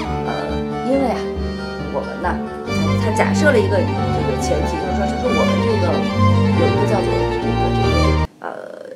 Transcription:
0.04 cello section D2, harpsichord D2, double bass section D2, viola section A3, violin section D4 A4, violin F#5
0.26 harpsichord A3 D4 A4, violin G5
0.40 violin A5
0.47 double bass section D2, cello section D3, harpsichord D3, violin section A#4, violin G5
0.71 harpsichord A3 D4 A4, violin F#5
0.90 harpsichord D#2, cello section D#2, double bass section D#2, viola section G3, violin section G4 C5, violin F5
1.13 harpsichord G4 C5, violin D#5
1.25 violin C5
1.34 double bass section D2, cello section D2, harpsichord D2, viola section G3, violin section G4 A#4, violin D#5
1.58 harpsichord G4 A#4
1.80 double bass section D2, harpsichord D3, cello section D3, viola section G3, violin section G4 A#4, violin D5
2.02 harpsichord G4 A#4
2.23 double bass section D2, harpsichord D2, cello section D2, viola section A3, violin section F#4 A4
2.46 harpsichord A3 F#4 A4
2.64 harpsichord A#3 D4 G4
2.68 double bass section G1, harpsichord G2, cello section G2, viola section A#3, violin D5, violin section D6
2.88 viola section A#3, violin C5, violin section C6
3.01 violin A#4, violin section A#5
3.10 double bass section G1, cello section G2, harpsichord G2, viola section A#3, violin A4, violin section A5
3.32 viola section A#3, violin G4, violin section G5
3.44 violin C5, violin section C6
3.53 double bass section G1, harpsichord G2, cello section G2, viola section A#3, violin A#4, violin section A#5
3.76 viola section A#3, violin A4, violin section A5
3.87 violin G4, violin section G5
3.94 harpsichord C4 D4 A4, violin F#4
3.98 harpsichord D2, double bass section D2, cello section D2, viola section C4, violin section F#5
4.18 viola section C4, violin A4, violin section A5
4.29 violin G4, violin section G5
4.41 cello section D2, double bass section D2, harpsichord D2, viola section C4, violin F#4, violin section F#5
4.52 violin G4, violin section G5
4.61 viola section C4, violin A4, violin section A5
4.73 violin G4, violin section G5
4.83 double bass section D2, cello section D2, harpsichord D2, viola section C4, violin F#4, violin section F#5
5.06 viola section C4
5.22 harpsichord A#3 D4 G4, violin D5, violin section D6
5.27 double bass section G1, harpsichord G2, cello section G2, viola section A#3, violin section D6
5.48 viola section A#3, violin C5, violin section C6
5.59 violin A#4, violin section A#5
5.69 double bass section G1, harpsichord G2, cello section G2, viola section A#3, violin A4, violin section A5
5.90 viola section A#3, violin G4, violin section G5
6.02 violin D5, violin section D6
6.12 double bass section G1, cello section G2, harpsichord G2, viola section A#3, violin C5, violin section C6
6.34 viola section A#3, violin A#4, violin section A#5
6.45 violin A4, violin section A5
6.51 harpsichord A#3 D4 G4, violin section G5
6.55 double bass section A#1, harpsichord A#2, cello section A#2, viola section D4, violin G4, violin section G5
6.76 viola section D4, violin A#4, violin section A#5
6.86 violin A4, violin section A5
6.91 violin section A5
6.97 double bass section A#1, cello section A#2, harpsichord A#2, viola section D4, violin G4, violin section G5
7.09 violin A4, violin section A5
7.18 viola section D4, violin A#4, violin section A#5
7.29 violin A4, violin section A5
7.40 double bass section A#1, cello section A#2, harpsichord A#2, viola section D4, violin G4, violin section G5
7.63 viola section D4
7.81 double bass section D#2, cello section D#3, harpsichord A#3 D#4 G4, viola section G4, violin D5, violin section D6
7.85 harpsichord D#3
8.04 viola section G4, violin C5, violin section C6
8.16 violin A#4, violin section A#5

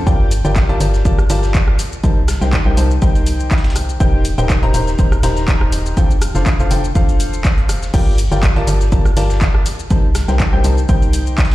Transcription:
0.07 fm bass G1, upright piano F4 G4 A#4 D5 G5, kick, closed hi-hat, shaker
0.31 closed hi-hat, open hi-hat, shaker
0.45 fm bass G1, upright piano F4 G4 A#4 D5 G5, shaker
0.56 kick, snare, clap, closed hi-hat, shaker
0.69 fm bass G1, upright piano F4 G4 A#4 D5 A5, closed hi-hat
0.80 fm bass G1, upright piano F4 G4 A#4 D5 A5, closed hi-hat, open hi-hat, shaker
0.94 snare, shaker
1.05 fm bass G1, upright piano F4 G4 A#4 D5 A5, kick, closed hi-hat, shaker
1.19 cross-stick, shaker
1.30 fm bass G1, upright piano F4 G4 A#4 D5 A5, open hi-hat, shaker
1.43 snare, shaker
1.54 kick, snare, clap, closed hi-hat, shaker
1.68 cross-stick
1.79 closed hi-hat, open hi-hat, shaker
1.92 shaker
2.03 fm bass C2, upright piano D#4 G4 A#4 C5 A5, kick, closed hi-hat, shaker
2.28 cross-stick, snare, closed hi-hat, open hi-hat, shaker
2.41 fm bass C2, upright piano D#4 G4 A#4 C5 G5, snare, shaker
2.53 kick, snare, clap, closed hi-hat, shaker
2.66 fm bass C2, upright piano D#4 G4 A#4 C5 G5
2.77 fm bass C2, upright piano D#4 G4 A#4 C5 A5, closed hi-hat, open hi-hat, shaker
2.91 shaker
3.02 fm bass C2, upright piano D#4 G4 A#4 C5 G5, kick, closed hi-hat, shaker
3.15 closed hi-hat, shaker
3.27 closed hi-hat, open hi-hat, shaker
3.40 shaker
3.51 kick, snare, clap, closed hi-hat, shaker
3.58 snare, closed hi-hat
3.64 snare, closed hi-hat
3.70 snare, closed hi-hat
3.76 cross-stick, closed hi-hat, open hi-hat, shaker
3.89 shaker
4.00 fm bass D#1, upright piano D#4 G4 A#4 C5 G5, kick, closed hi-hat, shaker
4.25 closed hi-hat, open hi-hat, shaker
4.38 fm bass D#1, upright piano D#4 G4 A#4 C5 G5, shaker
4.49 kick, snare, clap, closed hi-hat, shaker
4.63 fm bass D#1, upright piano D#4 G4 A#4 C5 A#5, closed hi-hat
4.74 fm bass D#1, upright piano D#4 G4 A#4 C5 A#5, closed hi-hat, open hi-hat, shaker
4.87 snare, shaker
4.99 fm bass D#1, upright piano D#4 G4 A#4 C5 A#5, kick, closed hi-hat, shaker
5.12 cross-stick, shaker
5.23 fm bass D#1, upright piano D#4 G4 A#4 C5 A#5, snare, closed hi-hat, open hi-hat, shaker
5.37 snare, shaker
5.48 kick, snare, clap, closed hi-hat, shaker
5.61 cross-stick
5.72 closed hi-hat, open hi-hat, shaker
5.86 shaker
5.97 fm bass F1, upright piano D4 F4 A4 C5 G5, kick, closed hi-hat, shaker
6.11 shaker
6.22 cross-stick, closed hi-hat, open hi-hat, shaker
6.35 fm bass F1, upright piano D4 F4 A4 C5 F5, snare, shaker
6.46 kick, snare, clap, closed hi-hat, shaker
6.59 fm bass F1, upright piano D4 F4 A4 C5 F5, shaker
6.71 fm bass F1, upright piano D4 F4 A4 C5 G5, closed hi-hat, open hi-hat, shaker
6.84 shaker
6.95 fm bass F1, upright piano D4 F4 A4 C5 F5, kick, closed hi-hat, shaker
7.09 closed hi-hat, shaker
7.20 closed hi-hat, open hi-hat, shaker
7.33 shaker
7.44 kick, snare, clap, closed hi-hat, shaker
7.58 closed hi-hat
7.69 cross-stick, closed hi-hat, open hi-hat, shaker
7.82 snare, shaker
7.94 fm bass G1, upright piano F4 G4 A#4 D5 G5, kick, closed hi-hat, crash, shaker
8.18 closed hi-hat, open hi-hat, shaker
8.32 fm bass G1, upright piano F4 G4 A#4 D5 G5, shaker
8.43 kick, snare, clap, closed hi-hat, shaker
8.56 fm bass G1, upright piano F4 G4 A#4 D5 A5, closed hi-hat
8.67 fm bass G1, upright piano F4 G4 A#4 D5 A5, closed hi-hat, open hi-hat, shaker
8.81 snare, shaker
8.92 fm bass G1, upright piano F4 G4 A#4 D5 A5, kick, closed hi-hat, shaker
9.05 cross-stick, shaker
9.17 fm bass G1, upright piano F4 G4 A#4 D5 A5, open hi-hat, shaker
9.30 snare, shaker
9.41 kick, snare, clap, closed hi-hat, shaker
9.55 cross-stick
9.66 closed hi-hat, open hi-hat, shaker
9.79 shaker
9.90 fm bass C2, upright piano D#4 G4 A#4 C5 A5, kick, closed hi-hat, shaker
10.15 cross-stick, snare, closed hi-hat, open hi-hat, shaker
10.28 fm bass C2, upright piano D#4 G4 A#4 C5 G5, snare, shaker
10.40 kick, snare, clap, closed hi-hat, shaker
10.53 fm bass C2, upright piano D#4 G4 A#4 C5 G5
10.64 fm bass C2, upright piano D#4 G4 A#4 C5 A5, closed hi-hat, open hi-hat, shaker
10.78 shaker
10.89 fm bass C2, upright piano D#4 G4 A#4 C5 G5, kick, closed hi-hat, shaker
11.02 closed hi-hat, shaker
11.13 closed hi-hat, open hi-hat, shaker
11.27 shaker
11.38 kick, snare, clap, closed hi-hat, shaker
11.45 snare, closed hi-hat
11.51 snare, closed hi-hat

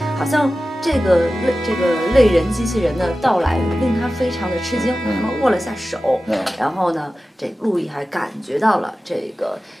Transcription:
Already playing: upright bass A2, steel-string acoustic guitar A3 C#4 F#4, cello D#4, pedal steel guitar A4, analog synth pad C#5 F#5 A5 D#6
0.18 cello C#4, steel-string acoustic guitar F#4
0.53 cello D#4, steel-string acoustic guitar F#4
0.90 upright bass E2, steel-string acoustic guitar E2 G#3 B3, cello E4, pedal steel guitar G#4, analog synth pad B4 E5 G#5 E6
1.30 steel-string acoustic guitar G#3, felt piano F#4
1.56 felt piano B4
1.71 steel-string acoustic guitar B3, pedal steel guitar F#4
1.80 felt piano C#5
2.11 upright bass B1, steel-string acoustic guitar E3 B3
2.57 steel-string acoustic guitar B3
3.00 pedal steel guitar E4, steel-string acoustic guitar G#4
3.45 upright bass E2, steel-string acoustic guitar E2, analog synth pad E3 E4 G#4 B4, felt piano E4, cello E4, pedal steel guitar G#4
3.54 steel-string acoustic guitar E3
3.59 steel-string acoustic guitar G#3
3.64 steel-string acoustic guitar B3
3.69 steel-string acoustic guitar G#4

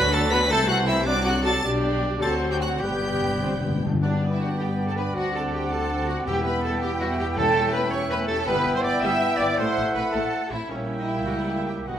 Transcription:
Already playing: double bass section D2, cello section D3, bassoon F#3, viola section D4 F#4, trumpet B4, oboe B4, violin section B5 B6
0.12 viola section B3 D4, clarinet A4, trumpet A4, violin section A5 A6, flute A5
0.30 french horn section B3 F#4, viola section D4 F#4, clarinet B4, trumpet B4, violin section B5 B6, flute B5
0.50 double bass section C2, cello section C3, bassoon E3, viola section A3 E4, clarinet A4, trumpet A4, oboe C5, violin section A5 A6, flute A5
0.68 viola section C4 A4, clarinet F#4, trumpet F#4, violin section F#5 F#6, flute F#5
0.86 viola section A3 E4, french horn section C4 E4, clarinet E4, trumpet E4, violin section E5 E6, flute E5
1.05 bassoon F#3, viola section C4 F#4, clarinet D4, trumpet D4, violin section D5 D6, oboe D5, flute D5
1.24 viola section D4 A4, clarinet F#4, trumpet F#4, violin section F#5 F#6, flute F#5
1.43 viola section C4 F#4, french horn section D4 F#4, clarinet A4, trumpet A4, violin section A5 A6, flute A5
1.64 double bass section B1, cello section B2, bassoon G3, french horn section D4 G4, viola section D4 G4, oboe D5
2.20 double bass section D2, cello section D3, bassoon F#3, french horn section C4 F#4, viola section C4 F#4, clarinet A4, trumpet A4, oboe C5, violin section A5 A6, flute A5
2.51 clarinet G4, trumpet G4, violin section G5 G6, flute G5
2.60 trumpet F#4, clarinet F#4, violin section F#5 F#6, flute F#5
2.80 double bass section G1, timpani G2, cello section G2, bassoon G3, french horn section B3 G4, viola section B3 G4, clarinet G4, trumpet G4, oboe B4, violin section G5 G6, flute G5
2.89 timpani G2
2.98 timpani G2
3.05 timpani G2
3.13 timpani G2
3.21 timpani G2
3.29 timpani G2
3.37 timpani G2
3.42 timpani G2, french horn section C4
3.54 timpani G2
3.61 timpani G2, french horn section B3
3.70 timpani G2
3.77 timpani G2
3.83 timpani G2, french horn section D4
3.94 timpani G2
4.01 double bass section G2, bassoon B3, french horn section B3 D4, clarinet D4, viola section D4 G4, cello section D4, violin section B4 D5, oboe D5, flute D5, trumpet G5
4.21 viola section B3 B4, violin section D5
4.31 clarinet E4, cello section E4, violin section E5
4.39 viola section D4 G4, clarinet F#4, cello section F#4, violin section B4 F#5
4.58 viola section B3 B4, clarinet G4, cello section G4, violin section D5 G5
4.79 viola section D4 G4, violin section B4
4.87 clarinet A4, cello section A4, violin section A5
4.96 viola section B3 B4, clarinet B4, cello section B4, violin section D5 B5
5.14 double bass section D2, bassoon C4, french horn section C4, viola section D4 F#4, clarinet F#4, cello section F#4, violin section C5 F#5, trumpet F#5, flute F#5
5.34 viola section C4 A4, clarinet A4, cello section A4, violin section D5 A5
5.53 viola section D4 F#4, clarinet G4, cello section G4, violin section C5 G5
5.71 viola section C4 A4, clarinet A4, cello section A4, violin section D5 A5
5.89 viola section D4 F#4, violin section C5
6.09 viola section C4 A4, cello section F#4, clarinet F#4, violin section D5 F#5
6.26 timpani E2, double bass section E2, viola section G3 E4, bassoon B3, french horn section B3 E4, cello section G4, clarinet G4, violin section E5 G5, oboe E5, trumpet G5, flute G5
6.45 viola section B3 G4, cello section B4, clarinet B4, violin section G5 B5
6.64 viola section G3 E4, cello section A4, clarinet A4, violin section E5 A5
6.82 viola section B3 G4, cello section G4, clarinet G4, violin section G5
7.01 viola section G3 E4, cello section F#4, clarinet F#4, violin section E5 F#5
7.18 viola section B3 G4, clarinet G4, cello section G4, violin section G5
7.36 timpani E2, viola section A3 E4, french horn section C#4, bassoon C#4, cello section A4, clarinet A4, violin section A5
7.56 viola section C#4 G4, violin section G5
7.73 viola section A3 E4, clarinet B4, cello section B4, violin section A5 B5
7.91 viola section C#4 G4, clarinet C#5, cello section C#5, violin section G5 C#6
8.09 viola section A3 E4, clarinet B4, cello section B4, violin section A5 B5
8.28 viola section C#4 G4, clarinet A4, cello section A4, violin section G5 A5
8.46 double bass section G1, viola section G3 B3, french horn section B3 E4, bassoon B3, violin section B4 B5, clarinet B4, cello section B4, oboe E5, flute G5, trumpet G5
8.65 double bass section G1, viola section B3 E4, violin section G5
8.74 clarinet C5, cello section C5, violin section C6
8.83 double bass section G1, viola section B3, clarinet D5, cello section D5, violin section E5 D6
9.01 double bass section G1, viola section G3 B3, violin section B4 E6, clarinet E5, cello section E5
9.38 double bass section G1, viola section B3, clarinet D5, cello section D5, violin section E5 D6
9.51 cello section D5
9.56 double bass section A1, french horn section A3, bassoon A3, viola section A3, clarinet C5, violin section C5 C6, cello section C5, trumpet F#5, flute F#5
9.76 double bass section A1, viola section A3 E4, violin section F#5
9.94 double bass section A1, viola section A3 C4, clarinet B4, cello section B4, violin section E5 B5
10.12 double bass section A1, viola section A3, clarinet A4, cello section A4, violin section C5 A5
10.51 double bass section A1, viola section A3 C4, cello section E4, clarinet E4, violin section E5
10.69 double bass section A#1, viola section G3 E4, french horn section A#3 E4, bassoon A#3, clarinet C#4, cello section C#4, violin section C#5 E5, oboe E5, flute G5, trumpet G5
10.98 clarinet D#4, cello section D#4, violin section D#5
11.07 clarinet E4, cello section E4, violin section E5
11.26 double bass section C#2, clarinet F#4, cello section F#4, violin section F#5
11.57 clarinet E4, cello section E4, violin section E5
11.67 cello section G4, clarinet G4, violin section G5
11.87 double bass section B1, timpani B2, viola section F#3 D#4, french horn section B3 D#4, bassoon B3, cello section F#4, clarinet F#4, oboe D#5, violin section F#5, trumpet F#5, flute F#5

